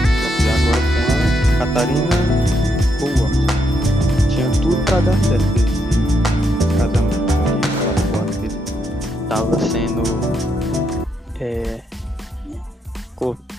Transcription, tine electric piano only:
X:1
M:4/4
L:1/16
Q:1/4=87
K:Dmix
V:1 name="Tine electric piano"
z6 [D,B,Fe]4 [D,B,Fa] [D,B,Fd] z [D,B,Fe]3 | z6 [C,A,Ed]4- [C,A,Ed] [C,A,Ec] z2 [C,A,Ed] z | z6 [A,GBd]4 [A,GBf] [A,GBd] z [A,GBd]3 | z6 [D,B,Fe]4- [D,B,Fe] [D,B,Fd] z2 [D,B,Fe] z |]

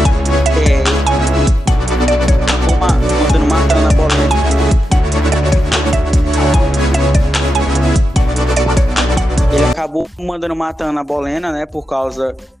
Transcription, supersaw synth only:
X:1
M:4/4
L:1/16
Q:"Swing 16ths" 1/4=148
K:Bdor
V:1 name="Supersaw synth"
[B,CEGc]8- [B,CEGc]3 [B,CEGe]3 z2 | [B,DFAd]12- [B,DFAd]2 [B,DFAd]2 | [A,EFGc]8- [A,EFGc]3 [A,EFGe]3 z2 | [A,DEFc]12- [A,DEFc]2 [A,DEFc]2 |
[B,CEGc]8- [B,CEGc]3 [B,CEGe]3 z2 | [B,DFAd]12- [B,DFAd]2 [B,DFAd]2 |]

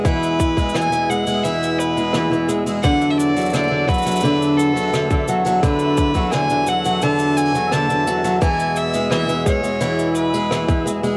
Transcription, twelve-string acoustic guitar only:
X:1
M:4/4
L:1/16
Q:1/4=86
K:Emix
V:1 name="Twelve-string acoustic guitar" clef=bass
E,3 G, E, E, G, G, E,3 G, E, E, G, G, | D,3 F, D, D, F, F, D,3 F, D, D, F, F, | D,3 F, D, D, F, F, D,3 F, D, D, F, F, | E,3 G, E, E, G, G, E,3 G, E, E, G, G, |]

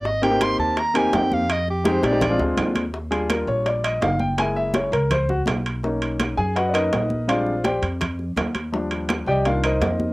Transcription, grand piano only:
X:1
M:4/4
L:1/16
Q:1/4=166
K:Eb
V:1 name="Grand piano"
z2 [B,CEG] [B,CEG]4- [B,CEG] z2 [B,CEG]6 | z4 [A,CEG] z [A,CEG] [A,CEG] z [A,CDF]6 z | z2 A2 B2 _d2 =d2 e2 f2 g2 | a2 _f2 _d2 B2 c2 _G2 z4 |
z6 [Aa]2 [^F=B^d^f]2 [^AB=d^d]6 | [Fcdf]4 [Gcdg]2 z8 z2 | z6 [Gdeg]2 [Ff]2 [EBce]6 |]
V:2 name="Grand piano"
z16 | z16 | z2 [G,DF]12- [G,DF]2 | [A,B,_F]6 z8 z2 |
[^A,_D^D]6 z4 [A,_D^D]2 z4 | [G,A,CD]2 z12 z2 | [F,G,D]8 [E,B,D]2 z6 |]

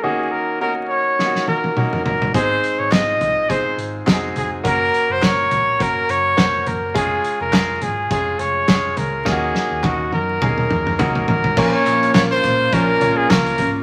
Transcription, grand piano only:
X:1
M:4/4
L:1/8
Q:"Swing 16ths" 1/4=104
K:Bbm
V:1 name="Grand piano"
[B,DEG]2 [B,DEG]2 [B,DEFG]2 [B,DEG]2 | [A,CEA]2 [A,CEF]2 [A,CEA]2 [A,CEGA]2 | [B,DGB]2 [B,DGB]2 [B,DGB]2 [B,DGc]2 | [A,DFA]2 [A,DFA]2 [A,DFA]2 [A,DFA]2 |
[B,DEFG]2 [B,DEG]2 [B,DEA]2 [B,DEG]2 | [B,DFBd]2 [B,DFBf]2 [B,DFBd] [B,DFBd] [B,DFBd]2 |]
V:2 name="Grand piano" clef=bass
E,3 z4 z | A,,3 z4 z | z8 | z8 |
E,3 z4 z | B,,3 z4 z |]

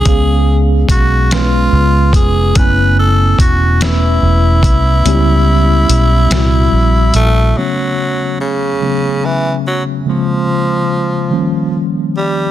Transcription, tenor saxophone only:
X:1
M:6/8
L:1/8
Q:3/8=48
K:C#phr
V:1 name="Tenor saxophone"
G z F ^E2 G | B A F E3- | E4- E A, | F,2 C,2 E, F, |
^E,4 z =G, |]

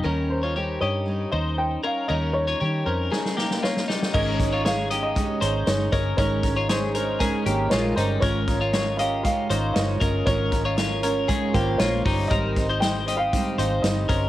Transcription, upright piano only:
X:1
M:4/4
L:1/16
Q:1/4=118
K:Ebmix
V:1 name="Upright piano"
B2 c4 d4 e2 g2 f2 | e2 d4 c2 B4 d4 | e4 f3 e4- e d2 d2 | d4 c4 B4 d2 c2 |
d6 f2 f4 e4 | d8 z4 d4 | e4 g3 f4- f e4 |]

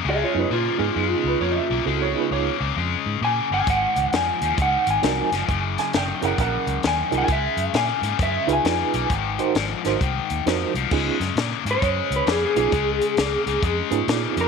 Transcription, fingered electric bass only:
X:1
M:4/4
L:1/8
Q:"Swing" 1/4=133
K:Dbmix
V:1 name="Fingered electric bass" clef=bass
D,, G,, B,, A,, G,, D,, F,, C,, | D,,2 D,, D,, F,, A,, B,, =G,,, | A,,, D,, F,, E,, D,, A,,, =C,, G,,, | G,,,2 G,,, G,,, B,,, D,, E,, =C,, |
D,, G,, B,, A,, G,, D,, F,, C,, | A,,,2 A,,, A,,, =C,, E,, F,, C,, | D,, G,, B,, A,, G,, D,, F,, C,, | D,,2 D,, D,, F,, A,, B,, F,, |]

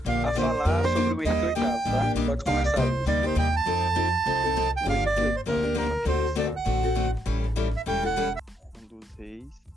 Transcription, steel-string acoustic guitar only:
X:1
M:4/4
L:1/8
Q:"Swing" 1/4=200
K:Fmix
V:1 name="Steel-string acoustic guitar"
[D,F,B,DG] z [D,F,B,DG] z [D,F,B,DG] [B,DG] [D,F,B,DG] z | [E,G,B,DG] z [E,G,B,DG] z [E,G,B,DG] [B,DG] [E,G,B,DG] z | [C,G,B,EG] z [C,G,B,EG] z [C,G,B,EG] [B,EG] [C,G,B,EG] z | [F,CEA] z [F,CEA] z [F,CEA] [CEA] [F,CEA] z |
[K:Dphr] [D,F,B,DG] z [D,F,B,DG] z [D,F,B,DG] [B,DG] [D,F,B,DG] z | [D,A,C^FA] z [D,A,CFA] z [D,A,CFA] [CFA] [D,A,CFA] z | [=E,G,^C=EA] z [E,G,CEA] z [E,G,CEA] [CEA] [E,G,CEA] z |]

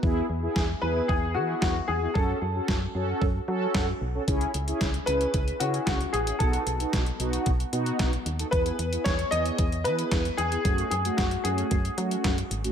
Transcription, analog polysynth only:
X:1
M:4/4
L:1/16
Q:1/4=113
K:E
V:1 name="Analog polysynth"
[B,EG]2 z [B,EG]2 z [B,EG]2 z2 [B,EG]3 z2 [B,EG] | [CFA]2 z [CFA]2 z [CFA]2 z2 [CFA]3 z2 [CFA] | [CEG]2 z [CEG]2 z [CEG]2 z2 [CEG]3 z2 [CEG] | [B,DF]2 z [B,DF]2 z [B,DF]2 z2 [B,DF]3 z2 [B,DA] |
[B,EG]2 z [B,EG]2 z [B,EG]2 z2 [B,EG]3 z2 [B,EG] | [A,CF]2 z [A,CF]2 z [A,CF]2 z2 [A,CF]3 z2 [A,CF] |]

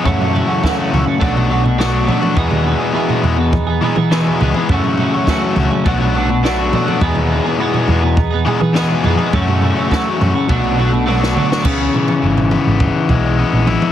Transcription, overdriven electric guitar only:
X:1
M:4/4
L:1/16
Q:1/4=103
K:E
V:1 name="Overdriven electric guitar"
[F,,C,F,A,CF]3 [F,A,CF] [F,,C,F,A,CF]2 [F,A,CF]2 [B,,F,B,=DF]2 [F,B,DF]2 [B,,F,B,DF] [B,DF] [F,B,DF] [B,DF] | [E,,B,,E,G,B,G]3 [E,G,B,G] [E,,B,,E,G,B,G]2 [E,G,B,G]3 z [E,G,B,G]2 [E,,B,,E,G,B,G] [E,G,B,G] [E,G,B,G] [E,G,B,G] | [F,,C,F,A,CF]3 [F,A,CF] [F,,C,F,A,CF]2 [F,A,CF]2 [B,,F,B,=DF]2 [F,B,DF]2 [B,,F,B,DF] [B,DF] [F,B,DF] [B,DF] | [E,,B,,E,G,B,G]3 [E,G,B,G] [E,,B,,E,G,B,G]2 [E,G,B,G]3 z [E,G,B,G]2 [E,,B,,E,G,B,G] [E,G,B,G] [E,G,B,G] [E,G,B,G] |
[F,,C,F,A,CF]3 [F,A,CF] [F,,C,F,A,CF]2 [F,A,CF]2 [B,,F,B,=DF]2 [F,B,DF]2 [B,,F,B,DF] [B,DF] [F,B,DF] [B,DF] | C,2 E,2 E,2 B,2 E,2 G,2 B,2 E2 |]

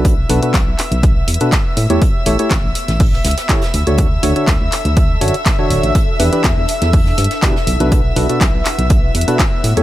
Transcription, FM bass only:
X:1
M:4/4
L:1/16
Q:1/4=122
K:Bm
V:1 name="FM bass" clef=bass
B,,,2 B,,, z B,,, B,,, z B,,,3 E,, z3 A,, E,, | z2 A,,, z A,,, A,,, z A,,,3 C,, z3 D,, D,,- | D,,2 D,, z D,, D,, z D,,3 F,, z3 D,,, A,,, | z2 E,, z E,, E,, z E,,3 G,, z3 B,,, B,,,- |
B,,,2 B,,, z B,,, B,,, z B,,,3 E,, z3 A,, E,, |]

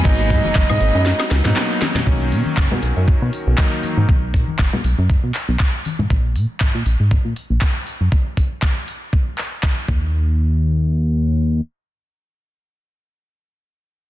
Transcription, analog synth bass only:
X:1
M:4/4
L:1/16
Q:"Swing 16ths" 1/4=119
K:Cblyd
V:1 name="Analog synth bass" clef=bass
A,,,2 A,, G,,, G,,, A,, A,,, G,,2 z D,, A,, z4 | =B,,,2 =B,, z ^F,,, B,, B,,, ^F,,2 B,, z B,,, z3 A,, | =B,,,2 =B,, ^F,,, F,,, B,, B,,, ^F,,2 B,, z B,,, z3 A,, | B,,,2 B,, z A,,, B,, B,,, A,,2 B,, z B,,, z3 G,, |
z12 z2 E,,2- | E,,12 z4 | z16 |]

